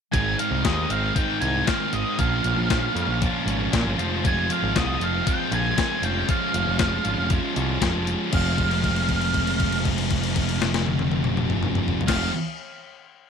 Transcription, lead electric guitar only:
0, 0, Header, 1, 2, 480
1, 0, Start_track
1, 0, Key_signature, -4, "minor"
1, 0, Tempo, 512821
1, 125, Time_signature, 4, 2, 24, 8
1, 5885, Tempo, 507614
1, 12507, End_track
2, 0, Start_track
2, 0, Title_t, "Lead electric guitar"
2, 0, Program_c, 0, 29
2, 112, Note_on_c, 0, 80, 104
2, 341, Note_off_c, 0, 80, 0
2, 360, Note_on_c, 0, 77, 91
2, 586, Note_off_c, 0, 77, 0
2, 601, Note_on_c, 0, 75, 76
2, 846, Note_on_c, 0, 77, 88
2, 851, Note_off_c, 0, 75, 0
2, 1078, Note_off_c, 0, 77, 0
2, 1082, Note_on_c, 0, 79, 88
2, 1313, Note_off_c, 0, 79, 0
2, 1317, Note_on_c, 0, 80, 100
2, 1561, Note_off_c, 0, 80, 0
2, 1565, Note_on_c, 0, 77, 90
2, 1809, Note_on_c, 0, 75, 85
2, 1813, Note_off_c, 0, 77, 0
2, 2032, Note_off_c, 0, 75, 0
2, 2046, Note_on_c, 0, 77, 79
2, 2970, Note_off_c, 0, 77, 0
2, 3995, Note_on_c, 0, 80, 102
2, 4224, Note_off_c, 0, 80, 0
2, 4228, Note_on_c, 0, 77, 94
2, 4465, Note_on_c, 0, 75, 86
2, 4466, Note_off_c, 0, 77, 0
2, 4704, Note_off_c, 0, 75, 0
2, 4713, Note_on_c, 0, 77, 94
2, 4935, Note_off_c, 0, 77, 0
2, 4939, Note_on_c, 0, 79, 90
2, 5180, Note_off_c, 0, 79, 0
2, 5186, Note_on_c, 0, 80, 98
2, 5412, Note_off_c, 0, 80, 0
2, 5423, Note_on_c, 0, 80, 97
2, 5652, Note_off_c, 0, 80, 0
2, 5656, Note_on_c, 0, 79, 94
2, 5888, Note_off_c, 0, 79, 0
2, 5891, Note_on_c, 0, 77, 89
2, 6816, Note_off_c, 0, 77, 0
2, 7824, Note_on_c, 0, 77, 91
2, 11271, Note_off_c, 0, 77, 0
2, 11356, Note_on_c, 0, 77, 77
2, 11559, Note_off_c, 0, 77, 0
2, 12507, End_track
0, 0, End_of_file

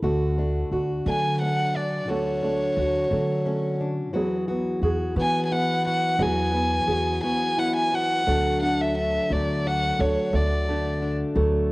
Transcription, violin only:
0, 0, Header, 1, 2, 480
1, 0, Start_track
1, 0, Tempo, 687285
1, 22, Time_signature, 6, 3, 24, 8
1, 8181, End_track
2, 0, Start_track
2, 0, Title_t, "Violin"
2, 0, Program_c, 0, 40
2, 758, Note_on_c, 0, 80, 72
2, 975, Note_off_c, 0, 80, 0
2, 993, Note_on_c, 0, 78, 82
2, 1234, Note_on_c, 0, 74, 66
2, 1244, Note_off_c, 0, 78, 0
2, 1467, Note_on_c, 0, 73, 72
2, 1478, Note_off_c, 0, 74, 0
2, 2660, Note_off_c, 0, 73, 0
2, 3645, Note_on_c, 0, 80, 88
2, 3804, Note_off_c, 0, 80, 0
2, 3809, Note_on_c, 0, 80, 63
2, 3860, Note_on_c, 0, 78, 83
2, 3870, Note_off_c, 0, 80, 0
2, 4095, Note_off_c, 0, 78, 0
2, 4108, Note_on_c, 0, 78, 82
2, 4347, Note_on_c, 0, 80, 85
2, 4357, Note_off_c, 0, 78, 0
2, 5053, Note_off_c, 0, 80, 0
2, 5057, Note_on_c, 0, 80, 89
2, 5302, Note_on_c, 0, 78, 86
2, 5313, Note_off_c, 0, 80, 0
2, 5417, Note_off_c, 0, 78, 0
2, 5422, Note_on_c, 0, 80, 80
2, 5552, Note_on_c, 0, 78, 91
2, 5563, Note_off_c, 0, 80, 0
2, 6023, Note_off_c, 0, 78, 0
2, 6027, Note_on_c, 0, 78, 71
2, 6154, Note_on_c, 0, 76, 68
2, 6164, Note_off_c, 0, 78, 0
2, 6266, Note_off_c, 0, 76, 0
2, 6272, Note_on_c, 0, 76, 67
2, 6515, Note_on_c, 0, 74, 70
2, 6526, Note_off_c, 0, 76, 0
2, 6754, Note_on_c, 0, 78, 81
2, 6764, Note_off_c, 0, 74, 0
2, 6989, Note_on_c, 0, 73, 72
2, 6999, Note_off_c, 0, 78, 0
2, 7229, Note_on_c, 0, 74, 72
2, 7239, Note_off_c, 0, 73, 0
2, 7763, Note_off_c, 0, 74, 0
2, 8181, End_track
0, 0, End_of_file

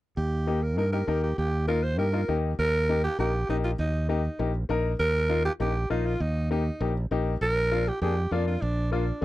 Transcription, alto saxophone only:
0, 0, Header, 1, 2, 480
1, 0, Start_track
1, 0, Key_signature, -3, "major"
1, 0, Tempo, 301659
1, 274, Time_signature, 4, 2, 24, 8
1, 14717, End_track
2, 0, Start_track
2, 0, Title_t, "Alto saxophone"
2, 0, Program_c, 0, 65
2, 274, Note_on_c, 0, 67, 78
2, 995, Note_on_c, 0, 70, 77
2, 1019, Note_off_c, 0, 67, 0
2, 1231, Note_off_c, 0, 70, 0
2, 1241, Note_on_c, 0, 70, 81
2, 1462, Note_off_c, 0, 70, 0
2, 1471, Note_on_c, 0, 70, 79
2, 1722, Note_on_c, 0, 67, 73
2, 1746, Note_off_c, 0, 70, 0
2, 1953, Note_off_c, 0, 67, 0
2, 1962, Note_on_c, 0, 67, 76
2, 2183, Note_off_c, 0, 67, 0
2, 2202, Note_on_c, 0, 67, 87
2, 2647, Note_off_c, 0, 67, 0
2, 2671, Note_on_c, 0, 70, 86
2, 2920, Note_on_c, 0, 72, 88
2, 2944, Note_off_c, 0, 70, 0
2, 3153, Note_off_c, 0, 72, 0
2, 3163, Note_on_c, 0, 70, 85
2, 3831, Note_off_c, 0, 70, 0
2, 4123, Note_on_c, 0, 70, 102
2, 4791, Note_off_c, 0, 70, 0
2, 4840, Note_on_c, 0, 67, 89
2, 5063, Note_off_c, 0, 67, 0
2, 5089, Note_on_c, 0, 67, 90
2, 5531, Note_off_c, 0, 67, 0
2, 5568, Note_on_c, 0, 63, 74
2, 5674, Note_off_c, 0, 63, 0
2, 5795, Note_on_c, 0, 65, 76
2, 5904, Note_off_c, 0, 65, 0
2, 6036, Note_on_c, 0, 63, 89
2, 6484, Note_off_c, 0, 63, 0
2, 6518, Note_on_c, 0, 63, 65
2, 7188, Note_off_c, 0, 63, 0
2, 7951, Note_on_c, 0, 70, 109
2, 8624, Note_off_c, 0, 70, 0
2, 8675, Note_on_c, 0, 67, 88
2, 8784, Note_off_c, 0, 67, 0
2, 8925, Note_on_c, 0, 67, 91
2, 9368, Note_off_c, 0, 67, 0
2, 9399, Note_on_c, 0, 63, 74
2, 9644, Note_on_c, 0, 65, 84
2, 9668, Note_off_c, 0, 63, 0
2, 9882, Note_on_c, 0, 63, 84
2, 9906, Note_off_c, 0, 65, 0
2, 10355, Note_off_c, 0, 63, 0
2, 10365, Note_on_c, 0, 63, 66
2, 11030, Note_off_c, 0, 63, 0
2, 11806, Note_on_c, 0, 70, 107
2, 12539, Note_on_c, 0, 67, 90
2, 12563, Note_off_c, 0, 70, 0
2, 12750, Note_off_c, 0, 67, 0
2, 12759, Note_on_c, 0, 67, 91
2, 13239, Note_on_c, 0, 62, 77
2, 13263, Note_off_c, 0, 67, 0
2, 13476, Note_off_c, 0, 62, 0
2, 13486, Note_on_c, 0, 65, 79
2, 13712, Note_on_c, 0, 62, 89
2, 13736, Note_off_c, 0, 65, 0
2, 14192, Note_off_c, 0, 62, 0
2, 14202, Note_on_c, 0, 62, 69
2, 14717, Note_off_c, 0, 62, 0
2, 14717, End_track
0, 0, End_of_file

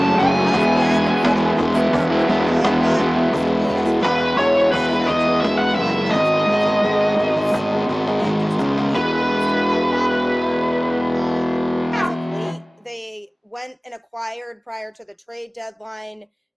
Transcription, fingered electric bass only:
0, 0, Header, 1, 2, 480
1, 0, Start_track
1, 0, Key_signature, 4, "major"
1, 0, Tempo, 698487
1, 375, Time_signature, 4, 2, 24, 8
1, 4216, Tempo, 704225
1, 10204, End_track
2, 0, Start_track
2, 0, Title_t, "Fingered electric bass"
2, 0, Program_c, 0, 33
2, 0, Note_on_c, 0, 30, 104
2, 84, Note_off_c, 0, 30, 0
2, 134, Note_on_c, 0, 30, 95
2, 320, Note_off_c, 0, 30, 0
2, 371, Note_on_c, 0, 28, 108
2, 743, Note_off_c, 0, 28, 0
2, 852, Note_on_c, 0, 28, 94
2, 1038, Note_off_c, 0, 28, 0
2, 1088, Note_on_c, 0, 28, 88
2, 1275, Note_off_c, 0, 28, 0
2, 1329, Note_on_c, 0, 28, 80
2, 1516, Note_off_c, 0, 28, 0
2, 1573, Note_on_c, 0, 28, 101
2, 1758, Note_off_c, 0, 28, 0
2, 1817, Note_on_c, 0, 28, 98
2, 2000, Note_off_c, 0, 28, 0
2, 2057, Note_on_c, 0, 28, 89
2, 2241, Note_off_c, 0, 28, 0
2, 2292, Note_on_c, 0, 28, 86
2, 2516, Note_off_c, 0, 28, 0
2, 2532, Note_on_c, 0, 28, 81
2, 2755, Note_off_c, 0, 28, 0
2, 2777, Note_on_c, 0, 28, 80
2, 2999, Note_off_c, 0, 28, 0
2, 3011, Note_on_c, 0, 28, 76
2, 3236, Note_off_c, 0, 28, 0
2, 3252, Note_on_c, 0, 28, 69
2, 3477, Note_off_c, 0, 28, 0
2, 3494, Note_on_c, 0, 40, 75
2, 3718, Note_off_c, 0, 40, 0
2, 3744, Note_on_c, 0, 28, 84
2, 3964, Note_off_c, 0, 28, 0
2, 3983, Note_on_c, 0, 30, 73
2, 4204, Note_off_c, 0, 30, 0
2, 4216, Note_on_c, 0, 32, 96
2, 4439, Note_off_c, 0, 32, 0
2, 4457, Note_on_c, 0, 32, 74
2, 4679, Note_off_c, 0, 32, 0
2, 4697, Note_on_c, 0, 32, 77
2, 4919, Note_off_c, 0, 32, 0
2, 4934, Note_on_c, 0, 32, 69
2, 5157, Note_off_c, 0, 32, 0
2, 5174, Note_on_c, 0, 32, 64
2, 5398, Note_off_c, 0, 32, 0
2, 5411, Note_on_c, 0, 32, 69
2, 5636, Note_off_c, 0, 32, 0
2, 5651, Note_on_c, 0, 32, 80
2, 5876, Note_off_c, 0, 32, 0
2, 5890, Note_on_c, 0, 37, 69
2, 6115, Note_off_c, 0, 37, 0
2, 6129, Note_on_c, 0, 28, 76
2, 8242, Note_off_c, 0, 28, 0
2, 10204, End_track
0, 0, End_of_file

